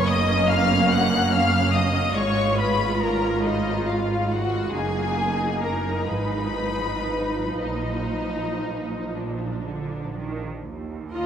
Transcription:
0.00 2.11 F#1 medium
0.00 2.11 F#2 medium
0.00 2.11 A#3 medium
0.00 2.11 C#4 medium
0.06 0.49 D#5 medium
0.06 0.49 D#6 medium
0.49 0.91 F5 medium
0.49 0.90 F6 medium
0.91 1.33 F#5 medium
0.91 1.33 F#6 medium
1.33 1.73 F5 medium
1.33 1.74 F6 medium
1.74 2.15 D#5 medium
1.74 2.16 D#6 medium
2.15 4.70 G#1 medium
2.15 4.70 G#2 medium
2.15 4.70 G#3 medium
2.15 4.70 F4 medium
2.15 2.58 C#5 medium
2.15 2.57 C#6 medium
2.58 3.00 B4 medium
2.58 3.00 B5 medium
3.01 3.43 A#4 medium
3.01 3.43 A#5 medium
3.44 3.88 D#4 medium
3.44 3.86 D#5 medium
3.86 4.31 F4 soft
3.86 4.30 F5 medium
4.32 4.74 F#4 medium
4.32 4.74 F#5 medium
4.74 6.05 F#1 soft
4.74 6.06 F#2 soft
4.74 6.04 A#3 soft
4.74 9.11 D#4 soft
4.74 5.62 G#4 medium
4.74 5.60 G#5 medium
5.63 6.08 A#4 soft
5.63 6.09 A#5 medium
6.09 7.60 G#1 soft
6.09 7.60 G#2 soft
6.09 10.42 F3 soft
6.09 7.60 B4 soft
6.09 7.60 B5 medium
7.60 10.42 A#1 soft
7.60 9.02 A#2 soft
7.60 9.16 D#4 soft
7.60 9.13 D#5 soft
9.15 9.62 A#2 soft
9.15 10.41 D4 soft
9.66 10.17 D3 soft
10.17 10.65 D#3 soft
10.66 11.25 D#2 soft
11.13 11.25 F4 medium
11.13 11.25 A#4 soft
11.13 11.25 D#5 soft

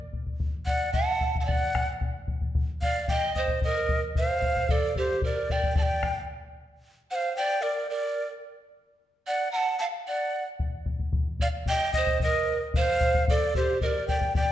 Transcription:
0.13 bombo low soft
0.26 bombo low soft
0.40 bombo low medium
0.66 0.91 D5 medium
0.66 0.91 F#5 loud
0.66 bombo low medium
0.93 1.36 F#5 loud
0.93 1.37 A5 loud
0.93 bombo low medium
1.21 bombo low soft
1.35 bombo low medium
1.40 1.47 F#5 medium
1.40 1.50 A5 medium
1.45 1.86 D5 medium
1.45 1.88 F#5 medium
1.45 bombo low medium
1.75 bombo rim medium
1.75 bombo low medium
2.01 bombo low medium
2.28 bombo low medium
2.41 bombo low medium
2.55 bombo low medium
2.81 3.07 D5 medium
2.81 3.06 F5 loud
2.81 bombo low soft
3.08 3.34 D#5 loud
3.08 3.33 G5 medium
3.08 bombo low medium
3.35 3.61 C5 medium
3.35 3.60 D#5 medium
3.35 bombo low soft
3.48 bombo low medium
3.62 4.01 A#4 medium
3.62 4.00 D#5 loud
3.62 bombo low medium
3.89 bombo low medium
4.15 4.71 C5 medium
4.15 4.73 F5 loud
4.15 bombo low medium
4.42 bombo low medium
4.57 bombo low medium
4.69 4.96 A4 medium
4.69 4.97 D5 loud
4.69 bombo low medium
4.95 5.21 G4 medium
4.95 5.22 C5 medium
4.95 bombo low medium
5.22 5.52 A#4 medium
5.22 5.53 D5 medium
5.22 bombo low medium
5.50 5.76 D5 medium
5.50 5.77 G5 medium
5.50 bombo low medium
5.63 bombo low medium
5.75 6.14 D5 medium
5.75 5.83 A5 medium
5.75 bombo low medium
5.82 6.15 G5 loud
6.03 bombo rim medium
6.03 bombo low medium
7.11 7.36 C5 medium
7.11 7.16 F#5 medium
7.15 7.36 F5 medium
7.36 7.64 D5 loud
7.36 7.64 G5 loud
7.62 7.89 A#4 medium
7.62 7.90 D5 medium
7.90 8.28 A#4 medium
7.90 8.28 D5 medium
9.27 9.51 D5 medium
9.27 9.51 F#5 medium
9.51 9.77 F#5 medium
9.51 9.57 A#5 medium
9.56 9.77 A5 loud
9.79 9.87 F5 medium
9.79 9.85 A5 medium
10.07 10.44 D5 medium
10.07 10.44 F#5 medium
10.59 bombo low medium
10.86 bombo low medium
10.99 bombo low medium
11.13 bombo low medium
11.40 11.47 D5 medium
11.40 11.48 F5 loud
11.40 bombo low medium
11.66 11.93 D#5 loud
11.66 11.93 G5 loud
11.66 bombo low medium
11.93 12.20 C5 medium
11.93 12.18 D#5 loud
11.93 bombo low medium
12.07 bombo low medium
12.20 12.59 D#5 loud
12.20 bombo low medium
12.24 12.60 A#4 medium
12.74 13.25 C5 loud
12.74 13.25 F5 loud
12.74 bombo low medium
13.01 bombo low medium
13.14 bombo low medium
13.28 13.54 A4 medium
13.28 13.54 D5 loud
13.28 bombo low medium
13.55 13.81 G4 medium
13.55 13.81 C5 medium
13.55 bombo low medium
13.81 14.07 A#4 medium
13.81 13.87 D#5 medium
13.81 bombo low medium
13.86 14.07 D5 medium
14.08 14.33 D5 medium
14.08 14.33 G5 medium
14.08 bombo low medium
14.21 bombo low medium
14.35 14.52 D5 medium
14.35 14.52 G5 loud
14.35 bombo low medium

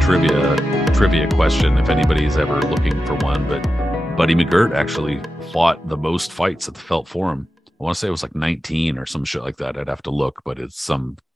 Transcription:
0.00 1.58 C#3 medium
0.00 1.60 C#3 medium
0.00 1.58 E3 medium
0.00 0.43 G#3 medium
0.00 1.58 G#3 medium
0.00 2.18 C#4 medium
0.00 0.13 E4 medium
0.00 1.58 E4 medium
0.00 0.72 G#4 medium
0.00 1.58 G#4 medium
0.14 0.20 E4 soft
0.14 1.01 E4 medium
0.14 0.20 G#4 medium
0.29 0.41 G#3 medium
0.29 0.41 C#4 medium
0.29 0.41 E4 medium
0.29 0.41 G#4 medium
0.29 cross-stick medium
0.44 1.66 G#3 medium
0.58 cross-stick medium
0.73 0.79 E4 soft
0.73 0.79 F#4 medium
0.73 1.30 G#4 medium
0.87 0.99 G#3 medium
0.87 0.99 C#4 medium
0.87 0.99 E4 medium
0.87 0.99 G#4 medium
0.87 kick loud
0.87 cross-stick medium
1.02 1.66 E4 medium
1.31 1.37 E4 soft
1.31 1.60 G#4 medium
1.31 1.37 G#4 medium
1.31 kick medium
1.46 1.57 G#3 medium
1.46 1.57 C#4 medium
1.46 1.57 E4 medium
1.46 1.57 G#4 medium
1.60 1.95 B1 loud
1.60 3.93 B2 medium
1.60 3.91 F#3 medium
1.60 3.91 B3 medium
1.60 3.91 D4 medium
1.60 3.91 F#4 medium
1.60 3.91 C#5 medium
1.60 3.05 C#5 medium
1.60 kick loud
1.89 2.01 B3 medium
1.89 2.01 C#4 medium
1.89 2.01 D4 medium
1.89 2.01 F#4 loud
1.89 2.47 F#4 medium
2.03 2.39 C#2 medium
2.03 kick medium
2.18 3.99 D4 medium
2.18 cross-stick medium
2.47 2.53 D4 soft
2.47 2.62 E4 medium
2.47 2.53 F#4 medium
2.62 2.74 B3 medium
2.62 2.74 C#4 medium
2.62 2.74 D4 medium
2.62 3.35 F#4 medium
2.62 2.74 F#4 medium
2.62 cross-stick medium
2.77 5.09 B3 medium
2.77 kick medium
2.91 cross-stick medium
3.06 3.12 D4 soft
3.06 3.12 F#4 medium
3.06 3.63 C#5 medium
3.20 3.32 B3 medium
3.20 3.32 C#4 medium
3.20 3.32 D4 medium
3.20 3.32 F#4 medium
3.20 kick medium
3.20 cross-stick medium
3.35 3.49 E4 medium
3.35 cross-stick medium
3.49 3.99 F#4 medium
3.64 3.70 D4 soft
3.64 3.70 E4 medium
3.64 3.93 C#5 medium
3.64 kick medium
3.79 3.90 B3 medium
3.79 3.90 C#4 medium
3.79 3.90 D4 medium
3.79 3.90 F#4 medium
3.93 6.24 B2 medium
3.93 6.26 E3 medium
3.93 6.24 E3 medium
3.93 6.24 G#3 medium
3.93 8.55 E4 medium
3.93 6.24 G#4 medium
3.93 5.38 B4 medium
4.22 4.34 G#3 medium
4.22 4.34 B3 medium
4.22 4.34 E4 medium
4.22 4.79 G#4 medium
4.22 4.34 G#4 loud
4.51 6.58 E4 medium
4.51 cross-stick medium
4.80 4.86 E4 soft
4.80 5.67 G#4 medium
4.80 4.86 G#4 medium
4.95 5.07 G#3 medium
4.95 5.07 B3 medium
4.95 5.07 E4 medium
4.95 5.07 B4 medium
4.95 cross-stick medium
5.10 6.32 B3 medium
5.24 cross-stick medium
5.39 5.45 E4 soft
5.39 5.45 G#4 medium
5.39 5.96 B4 medium
5.53 5.65 G#3 medium
5.53 5.65 B3 medium
5.53 5.65 E4 medium
5.53 5.65 G#4 medium
5.53 cross-stick medium
5.68 6.32 G#4 medium
5.97 6.03 E4 soft
5.97 6.03 F#4 medium
5.97 6.26 B4 medium
6.12 6.23 G#3 medium
6.12 6.23 B3 medium
6.12 6.23 E4 medium
6.12 6.23 F#4 medium
6.26 8.57 C#3 medium
6.26 9.15 F#3 medium
6.26 8.57 F#3 medium
6.26 8.57 A3 medium
6.26 8.57 F#4 medium
6.26 7.72 C#5 medium
6.55 6.67 A3 medium
6.55 6.67 C#4 medium
6.55 6.67 E4 medium
6.55 7.13 F#4 medium
6.55 6.67 F#4 medium
6.85 9.15 E4 medium
6.85 cross-stick medium
7.14 7.19 E4 soft
7.14 8.01 F#4 medium
7.14 7.19 F#4 soft
7.28 7.40 A3 medium
7.28 7.40 C#4 medium
7.28 7.40 E4 medium
7.28 7.40 G#4 medium
7.28 cross-stick medium
7.43 9.15 A3 medium
7.57 cross-stick medium
7.72 7.78 E4 soft
7.72 7.78 F#4 medium
7.72 8.30 C#5 medium
7.86 7.98 A3 medium
7.86 7.98 C#4 medium
7.86 7.98 E4 medium
7.86 7.98 F#4 medium
7.86 cross-stick medium
8.01 9.15 F#4 medium
8.30 8.36 E4 soft
8.30 8.36 F#4 medium
8.30 8.45 B4 medium
8.45 8.56 A3 medium
8.45 8.56 C#4 medium
8.45 8.56 E4 medium
8.45 8.56 F#4 medium
8.45 8.65 C#5 medium

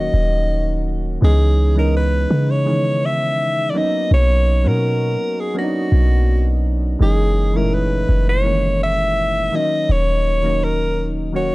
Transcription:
0.00 1.23 D#3 medium
0.00 1.24 F#3 medium
0.00 1.23 A#3 medium
0.00 1.23 C#4 medium
0.00 1.24 D#4 medium
0.00 1.01 F#4 medium
0.00 0.83 D#5 loud
0.14 1.18 D#1 loud
1.21 2.26 C#2 loud
1.21 1.68 E3 medium
1.21 1.68 G#3 medium
1.21 1.68 B3 medium
1.21 1.69 C#4 medium
1.21 1.69 D#4 medium
1.21 1.74 G#4 loud
1.75 2.53 E3 medium
1.75 2.53 G#3 medium
1.75 2.53 B3 medium
1.75 2.54 C#4 medium
1.75 2.54 D#4 medium
1.75 1.94 A#4 medium
1.96 2.53 B4 loud
2.31 3.71 C#3 loud
2.51 3.07 C#5 loud
2.65 3.76 D#3 medium
2.65 3.74 E3 medium
2.65 3.75 G#3 medium
2.65 3.74 B3 medium
2.65 3.75 C#4 medium
3.05 3.71 E5 loud
3.70 4.51 F#3 medium
3.70 3.79 D5 medium
3.75 4.52 A#3 medium
3.75 4.52 B3 medium
3.75 4.52 C#4 medium
3.75 4.53 D#4 medium
3.75 4.12 D#5 loud
4.11 4.67 B1 loud
4.11 4.69 C#5 loud
4.64 5.17 B2 loud
4.64 5.41 F#3 medium
4.64 5.42 A#3 medium
4.64 5.42 B3 medium
4.64 5.43 C#4 medium
4.64 5.43 F#4 medium
4.64 5.41 A#4 loud
5.40 5.57 G#4 medium
5.54 6.78 F#3 medium
5.54 6.79 A#3 medium
5.54 6.79 B3 medium
5.54 6.79 C#4 medium
5.54 5.63 D4 medium
5.54 6.61 F#4 medium
5.64 6.83 D#4 medium
5.92 6.96 B1 loud
6.99 8.05 F#1 loud
6.99 7.46 E3 medium
6.99 7.46 G#3 medium
6.99 7.47 A#3 medium
6.99 7.47 C#4 medium
6.99 7.47 D#4 medium
6.99 7.58 G#4 loud
7.54 8.31 E3 medium
7.54 8.31 G#3 medium
7.54 7.61 A3 medium
7.54 8.32 C#4 medium
7.54 8.32 E4 medium
7.54 7.76 A#4 medium
7.62 8.35 A#2 medium
7.74 8.27 B4 loud
8.09 9.49 F#1 loud
8.29 8.78 C#5 loud
8.44 9.51 D#3 medium
8.44 9.53 E3 medium
8.44 9.53 G#3 medium
8.44 9.53 A#3 medium
8.44 9.53 C#4 medium
8.83 9.57 E5 loud
9.52 10.30 D#3 medium
9.52 10.30 F#3 medium
9.52 10.31 A#3 medium
9.52 10.31 C#4 medium
9.52 10.31 D#4 medium
9.52 9.93 D#5 loud
9.89 11.54 D#1 loud
9.89 10.65 C#5 loud
10.42 11.20 D#3 medium
10.42 11.20 F#3 medium
10.42 11.21 A#3 medium
10.42 11.21 C#4 medium
10.42 11.22 D#4 medium
10.64 11.08 A#4 medium
11.33 11.54 D#3 medium
11.33 11.54 F#3 medium
11.33 11.54 A#3 medium
11.33 11.54 C#4 medium
11.33 11.54 F#4 medium
11.33 11.54 C#5 loud

